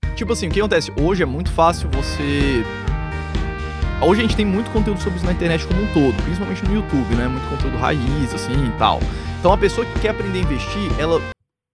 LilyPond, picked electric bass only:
\new Staff \with { instrumentName = "Picked electric bass" } { \clef bass \time 4/4 \key g \minor \tempo 4 = 127 ees,8. f,8. g,8 ees8 ees,4 d,8 | ees,8. f,8. g,8 ees8 ees,4 d,8 | ees,8. f,8. g,8 ees8 ees,4 d,8 | ees,8. f,8. g,8 ees8 ees,4 d,8 |
ees,8. f,8. g,8 ees8 ees,4 f,,8 | g,,8. a,,8. bes,,8 g,8 g,,4 f,,8 | }